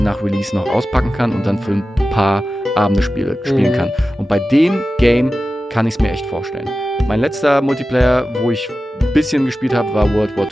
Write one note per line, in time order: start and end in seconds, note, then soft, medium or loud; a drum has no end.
0.00 0.56 C3 medium
0.00 1.94 E4 soft
0.00 0.30 C5 medium
0.33 0.64 C5 medium
0.65 1.31 A4 medium
0.96 1.30 C3 medium
0.96 kick medium
1.30 1.63 A#2 medium
1.30 1.98 A4 medium
1.64 1.97 A2 medium
1.97 2.58 G2 medium
1.97 2.65 G4 medium
1.97 kick medium
2.65 3.64 B4 medium
2.98 3.58 B3 medium
2.98 4.66 F4 soft
2.98 kick medium
3.64 4.31 D5 medium
3.99 4.59 G2 medium
3.99 kick medium
4.32 5.32 D5 medium
4.67 5.31 A4 medium
4.99 5.59 B3 medium
4.99 5.96 D4 soft
4.99 kick medium
5.32 6.66 A4 medium
5.99 6.59 G2 medium
5.99 6.65 G4 medium
5.99 kick medium
6.66 6.98 G4 medium
6.99 7.59 B3 medium
6.99 8.34 G4 soft
6.99 kick medium
7.33 7.67 D5 soft
7.69 8.01 E5 medium
8.00 8.61 G2 medium
8.00 9.01 D5 medium
8.00 kick medium
8.35 8.68 B4 medium
8.69 9.02 A4 medium
9.00 9.61 B3 medium
9.00 9.35 B4 medium
9.00 kick medium
9.38 10.03 A4 medium
9.69 10.02 G4 medium
10.01 10.49 C3 medium
10.01 kick medium
10.05 10.49 E4 medium
10.37 10.49 G4 medium